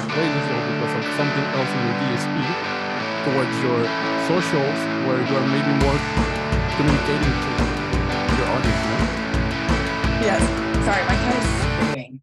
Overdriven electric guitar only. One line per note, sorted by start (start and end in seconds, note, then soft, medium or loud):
0.10 1.00 D3 medium
0.10 1.01 F#3 loud
0.10 1.01 A3 loud
0.14 1.00 D4 loud
1.02 1.19 F#3 medium
1.02 1.19 A3 medium
1.02 1.18 D4 loud
1.06 1.17 D3 medium
1.18 1.54 D3 medium
1.18 1.55 F#3 medium
1.18 1.55 A3 medium
1.22 1.56 D4 medium
1.53 2.43 G2 loud
1.53 2.43 D3 medium
1.53 2.44 G3 loud
1.53 2.43 B3 loud
1.58 2.41 D4 loud
2.42 2.62 D3 medium
2.42 2.62 G3 medium
2.42 2.61 B3 medium
2.42 2.60 D4 medium
2.46 2.61 G2 medium
2.62 2.97 G2 medium
2.62 2.98 D3 medium
2.62 2.98 G3 medium
2.62 2.98 B3 medium
2.62 2.99 D4 medium
2.97 3.86 A2 loud
2.97 3.86 E3 loud
2.97 3.87 A3 loud
2.97 3.84 C#4 loud
3.02 3.82 E4 loud
3.84 4.03 A3 medium
3.84 4.03 C#4 medium
3.84 4.02 E4 medium
3.88 4.00 A2 medium
3.88 4.02 E3 medium
4.01 4.35 A2 medium
4.01 4.36 E3 medium
4.01 4.39 A3 medium
4.01 4.39 C#4 medium
4.06 4.39 E4 medium
4.36 5.26 A2 loud
4.36 5.26 E3 loud
4.36 5.27 A3 loud
4.36 5.27 C#4 loud
4.41 5.25 E4 loud
5.26 5.46 E3 medium
5.26 5.46 A3 medium
5.26 5.45 C#4 medium
5.26 5.44 E4 loud
5.31 5.45 A2 medium
5.46 5.81 A2 medium
5.46 5.80 E3 medium
5.46 5.81 A3 medium
5.46 5.82 C#4 medium
5.50 5.83 E4 medium
5.80 6.68 D3 loud
5.80 6.69 F#3 medium
5.80 6.69 A3 loud
5.84 6.67 D4 loud
6.68 6.88 F#3 medium
6.68 6.87 A3 medium
6.68 6.86 D4 loud
6.73 6.87 D3 medium
6.88 7.22 D3 medium
6.88 7.23 F#3 medium
6.88 7.24 A3 medium
6.92 7.24 D4 medium
7.22 8.09 G2 medium
7.22 8.10 D3 loud
7.22 8.11 G3 loud
7.22 8.09 B3 loud
7.26 8.08 D4 loud
8.09 8.27 D3 medium
8.09 8.28 G3 medium
8.09 8.27 B3 loud
8.09 8.27 D4 loud
8.13 8.26 G2 medium
8.27 8.62 G2 medium
8.27 8.62 D3 medium
8.27 8.63 G3 medium
8.27 8.63 B3 medium
8.27 8.64 D4 loud
8.63 9.55 A2 medium
8.63 9.54 E3 loud
8.63 9.53 A3 loud
8.63 9.52 C#4 loud
8.67 9.51 E4 loud
9.51 9.68 E3 medium
9.51 9.71 A3 medium
9.51 9.68 C#4 loud
9.51 9.68 E4 loud
9.55 9.67 A2 medium
9.68 10.03 A2 medium
9.68 10.03 E3 medium
9.68 10.05 A3 medium
9.68 10.05 C#4 medium
9.74 10.05 E4 medium
10.04 10.91 A2 loud
10.04 10.91 E3 loud
10.04 10.92 A3 loud
10.04 10.91 C#4 loud
10.08 10.90 E4 loud
10.91 11.09 E3 medium
10.91 11.09 A3 medium
10.91 11.09 C#4 medium
10.91 11.08 E4 medium
10.95 11.08 A2 medium
11.09 11.42 A2 medium
11.09 11.43 E3 medium
11.09 11.44 A3 medium
11.09 11.45 C#4 medium
11.14 11.46 E4 medium
11.43 11.62 A2 loud
11.43 11.63 E3 loud
11.43 11.63 A3 loud
11.62 11.95 D3 medium
11.62 11.95 A3 medium
11.62 11.95 D4 loud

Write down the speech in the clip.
a playlist or because of something else in your DSP towards your socials where you are maybe more communicating to to, to your audience you know? Yes. Sorry my cat is screaming.